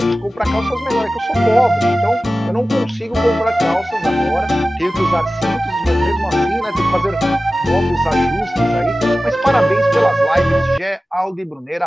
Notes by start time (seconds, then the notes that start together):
Already playing: A#1
0.00 D3 F3 A#3 D4 A4
0.43 D#2 D#3 G3 C4 G4 A#4 C6
0.60 D6
0.75 C6
0.89 D#3 G3 C4 G4 A#4 A#5
1.19 G5
1.33 G2 D3 F3 A#3 D4 G4 F5
1.81 D3 F3 A#3 D4 G4
2.24 A2 E3 G3 C#4 E4 A4
2.70 E3 G3 C#4 E4 A4
3.13 E2 E3 G3 C#4 E4 A4 E5
3.45 F5
3.60 E3 G3 C#4 E4 A4 F#5
3.91 A5
4.03 D2 D3 F3 C4 D4 A4 G5
4.49 D3 F3 C4 D4 A4
4.81 C6
4.94 A1 E3 G3 C#4 E4 A4 C#6
5.26 E5
5.41 E3 G3 C#4 E4 A4 G5
5.69 A#5
5.84 D2 D3 F3 C4 D4 A4 A5
6.01 A#5
6.16 A5
6.31 D3 F3 C4 D4 A4 G5
6.61 C6
6.75 A1 E3 G3 C#4 E4 A4 C#6
7.06 E5
7.21 E3 G3 C#4 E4 A4 G5
7.52 A#5
7.64 F1 F3 C4 D#4 A4 A5
7.95 A#5
8.11 F3 C4 D#4 A4 G5
8.41 F#5
8.56 A#1 D3 F3 A#3 D4 A4 F5
8.86 E5
9.01 D3 F3 A#3 D4 A4 D5
9.32 C5
9.46 A1 E3 G3 C#4 E4 A4 C#5
9.92 E3 G3 C#4 E4 A4
10.35 E1 E3 G3 C#4 E4 A4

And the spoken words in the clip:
Eu preciso comprar calças menores. É que eu sou pobre. Então, eu não consigo comprar calças agora. Tenho que usar cintos, mas mesmo assim, né? Tenho que fazer novos ajustes aí. Mas parabéns pelas lives, Gé, Aldo e Bruneira.